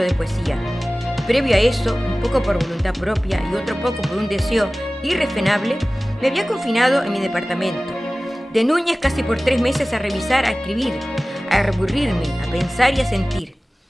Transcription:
Already playing: string section F#3 A#3 C#4 D#4, violin section C#5
0.09 upright bass G#1, kick, closed hi-hat
0.30 closed hi-hat
0.45 upright bass A#1, string section F3 A#3 C#4 F4, kick, closed hi-hat
0.65 violin section D#5, snare
0.82 violin section F5, closed hi-hat
1.00 string section F3 A#3 C#4 F4, closed hi-hat
1.18 snare, closed hi-hat
1.53 upright bass G#1, violin section F5, kick, closed hi-hat
1.73 string section F3 A#3 C#4 F4, closed hi-hat
1.88 violin section D#5, closed hi-hat
2.25 violin section C#5, closed hi-hat
2.44 closed hi-hat
2.61 snare, closed hi-hat
2.79 kick, closed hi-hat
2.95 upright bass C#2, closed hi-hat
3.15 kick, closed hi-hat
3.30 upright bass D#2, string section F#3 A#3 C#4 D#4, kick, closed hi-hat
3.52 violin section C#5
3.67 violin section D#5, closed hi-hat
3.87 closed hi-hat
4.03 snare, closed hi-hat
4.37 upright bass C#2, string section F#3 A#3 C#4 D#4, violin section D#5, kick, closed hi-hat
4.59 closed hi-hat
4.74 violin section C#5, closed hi-hat
5.10 string section F#3 A#3 C#4 D#4, violin section C#5, closed hi-hat
5.30 closed hi-hat
5.46 snare, closed hi-hat
5.65 closed hi-hat
5.80 upright bass G#1, kick, closed hi-hat
6.01 closed hi-hat
6.17 string section F3 A#3 C#4 F4
6.37 violin section D#5
6.53 violin section F5
6.71 string section F3 A#3 C#4 F4
7.25 violin section F5
7.44 string section F3 A#3 C#4 F4
7.61 violin section D#5
7.95 violin section C#5
9.01 upright bass D#2, string section F#3 A#3 C#4 D#4, closed hi-hat
9.22 violin section C#5
9.38 violin section D#5, closed hi-hat, tambourine
9.58 closed hi-hat
9.75 snare, closed hi-hat
10.09 upright bass C#2, string section F#3 A#3 C#4 D#4, violin section D#5, closed hi-hat, tambourine
10.30 closed hi-hat
10.45 violin section C#5, closed hi-hat
10.81 string section F#3 A#3 C#4 D#4, violin section C#5, closed hi-hat, tambourine
11.01 closed hi-hat
11.18 snare, closed hi-hat
11.36 closed hi-hat
11.52 upright bass G#1, closed hi-hat, tambourine
11.72 closed hi-hat
11.88 upright bass A#1, string section F3 A#3 C#4 F4, closed hi-hat
12.08 violin section D#5, snare
12.24 violin section F5, closed hi-hat, tambourine
12.43 string section F3 A#3 C#4 F4, closed hi-hat
12.61 snare, closed hi-hat
12.96 upright bass G#1, violin section F5, closed hi-hat, tambourine
13.15 string section F3 A#3 C#4 F4, closed hi-hat
13.31 violin section D#5, closed hi-hat

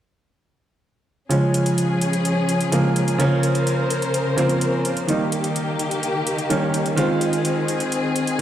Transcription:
1.29 grand piano C#3 F3 G#3 C#4, string section F3 C#4 G#4, closed hi-hat
1.54 closed hi-hat
1.66 closed hi-hat
1.78 closed hi-hat
2.01 closed hi-hat
2.13 closed hi-hat
2.25 closed hi-hat
2.49 closed hi-hat
2.61 closed hi-hat
2.72 grand piano C#3 F3 G#3 A#3, closed hi-hat
2.96 closed hi-hat
3.08 closed hi-hat
3.18 grand piano C#3 F3 A#3 C#4, string section C#3 A#4 C5, closed hi-hat
3.43 closed hi-hat
3.55 closed hi-hat
3.67 closed hi-hat
3.90 closed hi-hat
4.02 closed hi-hat
4.14 closed hi-hat
4.36 grand piano C#3 F3 A#3 C4, closed hi-hat
4.49 closed hi-hat
4.61 closed hi-hat
4.85 closed hi-hat
4.97 closed hi-hat
5.07 grand piano D#3 G3 A#3 D#4, string section D#3 A#3 G4, closed hi-hat
5.32 closed hi-hat
5.44 closed hi-hat
5.56 closed hi-hat
5.79 closed hi-hat
5.91 closed hi-hat
6.03 closed hi-hat
6.27 closed hi-hat
6.38 closed hi-hat
6.50 grand piano D#3 G3 A#3 C#4, closed hi-hat
6.74 closed hi-hat
6.86 closed hi-hat
6.96 grand piano D#3 G#3 C4 F4, string section C4 G#4, closed hi-hat
7.21 closed hi-hat
7.33 closed hi-hat
7.45 closed hi-hat
7.68 closed hi-hat
7.80 closed hi-hat
7.92 closed hi-hat
8.16 closed hi-hat
8.27 closed hi-hat

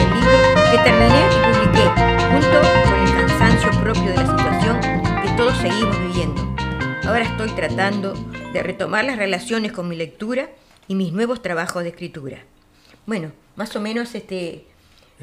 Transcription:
Already playing: steel-string acoustic guitar A#3 D#4 G4, transistor combo organ C5 D#5 A#5
0.00 steel-string acoustic guitar D#3, high conga, low conga
0.12 muted clean electric guitar stroke, high conga, low agogo
0.21 fingered electric bass A#1, steel-string acoustic guitar A#2 F3 C4, clean electric guitar A#4, trumpet C5, transistor combo organ F5, muted steel-string acoustic guitar stroke, shekere
0.34 clean electric guitar A#5
0.43 fingered electric bass G1, clean electric guitar A#5, low agogo, shekere
0.55 clean electric guitar A#4, trumpet D#5, high conga
0.65 steel-string acoustic guitar F4, clean electric guitar F5, shekere
0.78 clean electric guitar A#5
0.86 steel-string acoustic guitar F3, clean electric guitar A#4, trumpet D5, high conga, low conga, low agogo
0.99 fingered electric bass A#1, clean electric guitar F5
1.07 fingered electric bass A1, steel-string acoustic guitar A2, trumpet C5, transistor combo organ D#5 A5, clean electric guitar A5, low conga, low agogo, shekere
1.21 clean electric guitar A4
1.30 low conga, shekere
1.44 clean electric guitar A5
1.51 steel-string acoustic guitar G2, clean electric guitar A4, low agogo, shekere
1.64 fingered electric bass A1, high conga
1.74 steel-string acoustic guitar A2, clean electric guitar A5, high conga, low conga, shekere
1.78 trumpet C5
1.86 clean electric guitar A4, high conga, low agogo
1.95 fingered electric bass A#1, steel-string acoustic guitar A#2 F3 C4, transistor combo organ C5 A#5, clean electric guitar F5, shekere
1.99 steel-string acoustic guitar F4, trumpet A#4
2.08 clean electric guitar A#5
2.18 fingered electric bass G1, clean electric guitar F4, trumpet A#4, low agogo, shekere
2.31 clean electric guitar F5, high conga
2.41 steel-string acoustic guitar A2, trumpet C5, shekere
2.52 clean electric guitar F4
2.63 steel-string acoustic guitar A#2, trumpet C5, clean electric guitar F5, high conga, low conga, low agogo, shekere
2.75 fingered electric bass A#1, clean electric guitar A#5
2.83 fingered electric bass C2, steel-string acoustic guitar C3, clean electric guitar A#4, transistor combo organ C5 D#5, low conga, low agogo, shekere
2.87 trumpet A#4
3.06 low conga, shekere
3.19 clean electric guitar A#4
3.28 steel-string acoustic guitar D#4, clean electric guitar D#5, low agogo, shekere
3.40 fingered electric bass A#1, clean electric guitar A#5, high conga
3.50 steel-string acoustic guitar D#3, clean electric guitar A#4, high conga, low conga, shekere
3.63 clean electric guitar D#5, high conga, low agogo
3.72 fingered electric bass A#1, steel-string acoustic guitar A#2 C4, shekere
3.94 steel-string acoustic guitar F4, high conga, low agogo, shekere
4.16 fingered electric bass G#1, steel-string acoustic guitar C3, clean electric guitar C4, shekere
4.29 clean electric guitar D#4
4.38 steel-string acoustic guitar A#2, clean electric guitar G4, low conga, low agogo, shekere
4.51 clean electric guitar F4, high conga
4.60 fingered electric bass A1, steel-string acoustic guitar A2 A3, clean electric guitar D#4, high conga, low agogo, shekere
4.74 clean electric guitar G3
4.82 clean electric guitar C4, steel-string acoustic guitar D#4, shekere
4.94 high conga
5.04 fingered electric bass A1, steel-string acoustic guitar F3 A3, clean electric guitar F4, low agogo, shekere
5.17 clean electric guitar G4
5.26 fingered electric bass A1, clean electric guitar A4, low conga, shekere
5.30 steel-string acoustic guitar D#4
5.39 clean electric guitar A#4, low agogo
5.48 fingered electric bass A#1, steel-string acoustic guitar A#2 C4, clean electric guitar C5, shekere
5.59 fingered electric bass A#2, clean electric guitar F4
5.70 steel-string acoustic guitar F4, clean electric guitar A#4, low agogo, shekere
5.82 fingered electric bass A#1, clean electric guitar D5
5.92 steel-string acoustic guitar A2, clean electric guitar C5, shekere
6.14 fingered electric bass A#1, muted steel-string acoustic guitar stroke, low conga, low agogo, shekere
6.26 high conga
6.36 fingered electric bass C2, steel-string acoustic guitar C3 A#3, high conga, low agogo, shekere
6.58 fingered electric bass C2, steel-string acoustic guitar D#4, clean electric guitar A#4, shekere
6.72 high conga
6.80 fingered electric bass C3, steel-string acoustic guitar D#3 A#3, clean electric guitar C5, low agogo, shekere
7.02 fingered electric bass F2, steel-string acoustic guitar G4, low conga, shekere
7.15 low agogo
7.24 fingered electric bass A#1, steel-string acoustic guitar A#2 C4, clean electric guitar A#4, shekere
7.48 steel-string acoustic guitar F4, low agogo, shekere
7.69 fingered electric bass A#2, steel-string acoustic guitar F3 C4, shekere
7.92 steel-string acoustic guitar F4, low agogo, shekere
8.14 fingered electric bass A1, steel-string acoustic guitar A2 A3, low agogo, shekere
8.35 steel-string acoustic guitar D#4, clean electric guitar C5, shekere
8.57 fingered electric bass A1, steel-string acoustic guitar G2, clean electric guitar D5, low agogo, shekere
8.79 fingered electric bass A2, steel-string acoustic guitar A2, shekere
8.93 low agogo
9.01 fingered electric bass A#1, steel-string acoustic guitar A#2 C4 F4, clean electric guitar C5, muted steel-string acoustic guitar stroke, shekere
9.14 fingered electric bass A#2
9.25 steel-string acoustic guitar F4, low agogo, shekere
9.36 fingered electric bass A#1
9.47 steel-string acoustic guitar F3 C4, shekere
9.68 fingered electric bass A#1, steel-string acoustic guitar F4, low agogo, shekere
9.90 fingered electric bass C2, steel-string acoustic guitar C3 D#3 A#3 D#4 G4, low agogo, shekere
10.12 fingered electric bass C2, steel-string acoustic guitar D#4, shekere
10.34 fingered electric bass C3, steel-string acoustic guitar D#3 A#3, low agogo, shekere
10.57 fingered electric bass A#1, steel-string acoustic guitar G4, shekere
10.70 low agogo

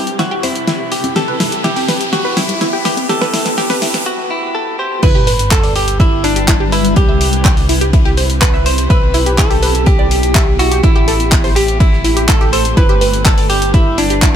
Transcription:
Already playing: analog synth bass C2, ambient pad C3 C4 E4 G4, clean electric guitar G4, riser
0.07 closed hi-hat
0.19 synth pluck E4, clean electric guitar F#4, snare, closed hi-hat
0.31 synth pluck G4
0.43 clean electric guitar E4, synth pluck C5, open hi-hat, high conga
0.55 closed hi-hat
0.67 synth pluck E4, snare, closed hi-hat
0.92 clean electric guitar G4, open hi-hat
1.04 closed hi-hat, high conga
1.16 analog synth bass B1, ambient pad B3, synth pluck G4, clean electric guitar A4, snare, closed hi-hat
1.28 synth pluck B4
1.40 synth pluck E4, snare, open hi-hat, low conga
1.52 closed hi-hat
1.64 synth pluck E4, clean electric guitar G4, snare, closed hi-hat
1.76 synth pluck G4, open hi-hat, high conga
1.88 synth pluck B4, snare, open hi-hat
2.01 closed hi-hat
2.13 clean electric guitar F#4, synth pluck G4, snare, closed hi-hat
2.25 synth pluck B4
2.37 clean electric guitar E4, synth pluck E4, snare, open hi-hat, high conga, low conga
2.48 closed hi-hat, low conga
2.61 synth pluck E4, snare, closed hi-hat
2.73 synth pluck G4
2.85 clean electric guitar G4, synth pluck B4, snare, open hi-hat
2.97 closed hi-hat, high conga
3.09 analog synth bass A1, synth pluck G4, clean electric guitar A4, snare, closed hi-hat
3.21 synth pluck B4, snare
3.34 synth pluck E4, snare, open hi-hat
3.46 snare, closed hi-hat
3.58 synth pluck G4, clean electric guitar G4, snare, closed hi-hat
3.70 synth pluck B4, snare, open hi-hat, high conga
3.82 synth pluck E4, snare, open hi-hat
3.94 snare, closed hi-hat
4.06 clean electric guitar F#4
4.31 clean electric guitar E4
4.55 clean electric guitar A4
4.79 clean electric guitar G4 C5
5.03 analog synth bass G1, ambient pad G3 D4 E4 B4, synth pluck E4, synth bell B4, clean electric guitar B4, kick, closed hi-hat, ride, crash, sub drop
5.15 synth pluck G4
5.27 synth pluck B4, open hi-hat, ride
5.39 closed hi-hat, ride
5.51 synth bell A4, clean electric guitar A4, kick, snare, clap, closed hi-hat, ride
5.63 synth pluck D5, open hi-hat
5.76 synth bell G4, clean electric guitar G4, open hi-hat, ride
5.88 closed hi-hat
6.00 synth bell E4, clean electric guitar E4, synth pluck E5, kick, closed hi-hat, ride
6.24 clean electric guitar D4, synth bell D4, synth pluck E4, open hi-hat, ride
6.36 synth pluck G4, closed hi-hat
6.47 synth pluck E4, kick, snare, clap, closed hi-hat, ride
6.60 synth pluck G4
6.72 synth bell E4, clean electric guitar E4, synth pluck B4, open hi-hat, ride
6.84 snare, closed hi-hat
6.96 analog synth bass C2, ambient pad C3 C4 G4, synth bell G4, clean electric guitar G4, kick, closed hi-hat, ride
7.09 synth pluck E5
7.21 open hi-hat, ride
7.33 closed hi-hat
7.45 synth pluck G5, kick, snare, clap, closed hi-hat, ride
7.57 open hi-hat
7.69 synth pluck E4, snare, open hi-hat, ride
7.81 synth pluck G4, closed hi-hat
7.93 synth pluck E4, kick, closed hi-hat, ride
8.05 synth pluck G4, snare
8.17 synth pluck C5, open hi-hat, ride
8.30 closed hi-hat
8.41 synth bell B4, clean electric guitar B4, kick, snare, clap, closed hi-hat, ride
8.54 synth pluck E5, snare
8.66 synth bell C5, clean electric guitar C5, snare, open hi-hat, ride
8.78 closed hi-hat, ride
8.90 analog synth bass B1, ambient pad B3, clean electric guitar B4, synth bell B4, synth pluck E5, kick, closed hi-hat, ride
9.14 synth pluck E4, open hi-hat, ride
9.26 synth pluck G4, closed hi-hat, ride
9.38 synth pluck E4, clean electric guitar A4, synth bell A4, kick, snare, clap, closed hi-hat, ride
9.51 synth pluck G4, open hi-hat
9.62 synth pluck B4, open hi-hat, ride
9.75 closed hi-hat
9.86 clean electric guitar G4, synth bell G4, kick, closed hi-hat, ride
9.99 synth pluck D5
10.11 open hi-hat, ride
10.23 closed hi-hat
10.35 synth pluck E5, kick, snare, clap, closed hi-hat, ride
10.59 synth pluck E4, clean electric guitar F#4, synth bell F#4, open hi-hat, ride
10.71 synth pluck G4, snare, closed hi-hat
10.83 analog synth bass A1, ambient pad A3 C4, synth bell E4, clean electric guitar E4, synth pluck E4, kick, closed hi-hat, ride
10.96 synth pluck G4
11.08 synth pluck A4, open hi-hat, ride
11.20 closed hi-hat
11.31 kick, snare, clap, closed hi-hat, ride
11.44 synth pluck C5, open hi-hat
11.56 clean electric guitar G4, synth bell G4, snare, open hi-hat, ride
11.68 closed hi-hat
11.80 synth bell E4, clean electric guitar E4, synth pluck E5, kick, closed hi-hat, ride
11.93 snare
12.04 synth pluck E4, snare, open hi-hat, ride
12.17 synth pluck G4, closed hi-hat
12.28 synth pluck E4, clean electric guitar A4, synth bell A4, kick, snare, clap, closed hi-hat, ride
12.41 synth pluck G4, snare
12.53 synth pluck A4, clean electric guitar C5, synth bell C5, snare, open hi-hat, ride
12.65 closed hi-hat, ride
12.77 analog synth bass G1, ambient pad G3 D4 E4 B4, synth pluck E4, clean electric guitar B4, synth bell B4, kick, closed hi-hat, ride
12.89 synth pluck G4
13.01 synth pluck B4, open hi-hat, ride
13.13 closed hi-hat, ride
13.25 clean electric guitar A4, synth bell A4, kick, snare, clap, closed hi-hat, ride
13.38 synth pluck D5, open hi-hat
13.50 clean electric guitar G4, synth bell G4, open hi-hat, ride
13.62 closed hi-hat
13.74 clean electric guitar E4, synth bell E4, synth pluck E5, kick, closed hi-hat, ride
13.98 clean electric guitar D4, synth bell D4, synth pluck E4, open hi-hat, ride
14.10 synth pluck G4, closed hi-hat
14.22 synth pluck E4, kick, snare, clap, closed hi-hat, ride

